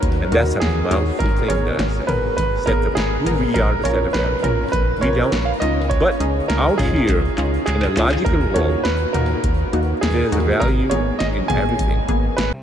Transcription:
Already playing: A#4
0.03 D#2, kick, closed hi-hat
0.32 D#2 D#4 F#4 A#4, closed hi-hat
0.60 D#2 G#4, snare, closed hi-hat
0.91 D#2 D#4 F#4 C#5, closed hi-hat
1.19 G#1 A#4, kick, closed hi-hat
1.48 G#1 B3 G#4 A#4 C#5, closed hi-hat
1.79 G#1, snare, closed hi-hat
2.07 G#1 B3 G#4 A#4 B4, kick, closed hi-hat, mid tom
2.37 G#1 B4, kick, closed hi-hat
2.66 G#1 B3 G#4 A#4, kick, closed hi-hat
2.95 G#1 G#4, snare, closed hi-hat
3.26 G#1 B3 G#4 A#4, closed hi-hat
3.54 A#1 A#4, kick, closed hi-hat
3.84 A#1 C#4 F4 A#4 C#5, closed hi-hat
4.13 A#1 B4, snare, closed hi-hat
4.43 A#1 C#4 F4 A#4, closed hi-hat, mid tom
4.72 A#1 B4, kick, closed hi-hat
5.01 A#1 C#4 F4 A#4 C#5, closed hi-hat
5.32 A#1, snare, closed hi-hat
5.45 F5
5.60 C#2 C#4 D#4 F4 D#5, closed hi-hat
5.90 C#5, kick, closed hi-hat
6.20 C#2 C#4 D#4 G#4, closed hi-hat
6.48 C#2 A#4, snare, closed hi-hat
6.78 C#2 C#4 D#4 F4 G#4, kick, closed hi-hat, mid tom
7.09 C#2, kick, clap, closed hi-hat
7.38 C#2 C#4 D#4 F4, clap, closed hi-hat
7.66 C#2 G#4, clap, closed hi-hat
7.82 clap
7.97 C#2 C#4 D#4 F4, clap, closed hi-hat
8.12 clap
8.25 D#2 A#4, kick, closed hi-hat
8.54 D#2 A#3 D#4 F#4 C#5, closed hi-hat
8.84 D#2 B4, snare, closed hi-hat
9.13 D#2 A#3 D#4 F#4 A#4, closed hi-hat, mid tom
9.44 D#2, kick, closed hi-hat
9.73 D#2 A#3 D#4 F#4, closed hi-hat
10.01 D#2 G#4, snare, closed hi-hat
10.32 D#2 A#3 D#4 F#4, closed hi-hat
10.60 G#1 A#4, kick, closed hi-hat
10.90 G#1 A#3 B3 G#4 C#5, closed hi-hat
11.19 G#1 D#5, snare, closed hi-hat
11.48 G#1 A#3 B3 G#4 G#5, kick, closed hi-hat, mid tom
11.79 G#1, kick, closed hi-hat
12.09 G#1 A#3 B3 G#4, kick, closed hi-hat
12.37 G#1 B4, snare, closed hi-hat

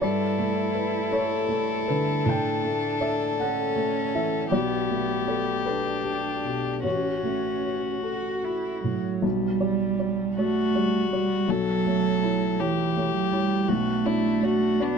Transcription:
0.01 G2 E4 A4 D5
0.38 A3
0.75 B4
1.11 A4 C#5
1.49 A3
1.88 D3 B4
2.25 A2 D4 G5
2.64 A3
3.01 D5 E5
3.40 C#4 A4 F#5
3.76 A3
4.15 E3 E5
4.52 B1 B3 G4 D5
4.90 A3
5.27 A4 D5
5.65 D4 A4 B4
6.04 G4
6.45 B2
6.83 A1 C#4 F#4 C#5
7.23 A3
7.64 C#5
8.03 F#4 A4
8.43 E4 F#4
8.84 A2 F#3
9.22 B1 G3
9.60 G3 D5
9.99 F#4 D5
10.37 A3 F#4 D5
10.75 G3 D5
11.11 G3 F#4 D5
11.48 B1 F#3 A4
11.85 A3 C#5
12.23 E4 C#5
12.59 E3 E4 G4 C#5
12.96 A3 C#5
13.15 F#3
13.32 G3 E4 C#5
13.68 B1 A3 F#4
14.05 D4 E4 D5
14.43 F#4 D5
14.80 B3 D4 F#4 D5

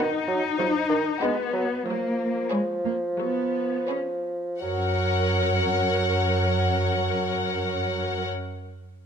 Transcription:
Already playing: D#3 D#4 B4 F#5
0.00 F#4
0.28 F#3
0.58 F3 F#3
0.89 D#3
1.21 G#3 B3 F#4 B4 F#5
1.53 F#3
1.85 F3 F#3 A#3
2.50 G#3 G#4 B4 C#5
2.86 A#3
3.19 F#3 B3
3.88 C#4 G#4 B4 C#5
4.61 F#2 F#3 A#4 C#5 F#5

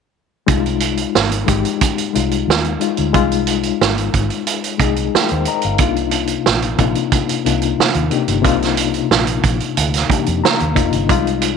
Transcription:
0.47 C2 G#3 D#4 F4, kick, closed hi-hat
0.66 closed hi-hat
0.80 closed hi-hat
0.97 closed hi-hat
1.15 G#1, snare
1.31 closed hi-hat
1.46 G#1 G#3 D#4 G4, kick, closed hi-hat
1.65 closed hi-hat
1.81 kick, closed hi-hat
1.98 closed hi-hat
2.13 C2 G#3 D#4 F4, closed hi-hat
2.31 closed hi-hat
2.48 D#2, snare
2.65 closed hi-hat
2.80 G#3 D#4 F4, closed hi-hat
2.97 D2, closed hi-hat
3.13 C2 G#3 D#4 F4, kick, closed hi-hat
3.32 closed hi-hat
3.47 closed hi-hat
3.63 closed hi-hat
3.81 G#1, snare
3.98 closed hi-hat
4.14 G#1, kick, closed hi-hat
4.30 closed hi-hat
4.47 closed hi-hat
4.64 closed hi-hat
4.78 C2 G#3 D#4 G#4 D#5, kick, closed hi-hat
4.96 closed hi-hat
5.14 A#4 G5, muted fingered electric bass stroke, snare
5.29 D#2 C5, closed hi-hat
5.45 D#5 A#5, closed hi-hat
5.62 G1 F5, closed hi-hat
5.78 C2 C3 A#3 D4 D#4 F4, kick, closed hi-hat
5.96 closed hi-hat
6.11 closed hi-hat
6.27 closed hi-hat
6.46 A#1, snare
6.62 closed hi-hat
6.78 A#1 C3 A#3 D4 D#4 F4, kick, closed hi-hat
6.95 closed hi-hat
7.12 kick, closed hi-hat
7.29 closed hi-hat
7.45 C2 C3 A#3 D4 D#4 F4, closed hi-hat
7.62 closed hi-hat
7.79 muted fingered electric bass stroke, snare
7.94 D#2, closed hi-hat
8.10 C3 A#3 D4 D#4 G4, closed hi-hat
8.28 G1, closed hi-hat
8.42 C2 C3 A#3 D4 D#4 F4, kick, closed hi-hat
8.62 snare, closed hi-hat
8.77 closed hi-hat
8.94 closed hi-hat
9.11 A#1, snare
9.27 closed hi-hat
9.44 A#1, kick, closed hi-hat
9.60 closed hi-hat
9.77 D2, closed hi-hat
9.94 snare, closed hi-hat
10.09 C3 A#3 D4 D#4 G4, muted fingered electric bass stroke, kick, closed hi-hat
10.26 F2, closed hi-hat
10.44 A#5, snare
10.60 D#2, closed hi-hat
10.75 F1 C3 A#3 D4 D#4 F4 D#5, kick, closed hi-hat
10.93 G1, closed hi-hat
11.09 C2 G#3 D#4 F4, kick, closed hi-hat
11.27 closed hi-hat
11.42 closed hi-hat

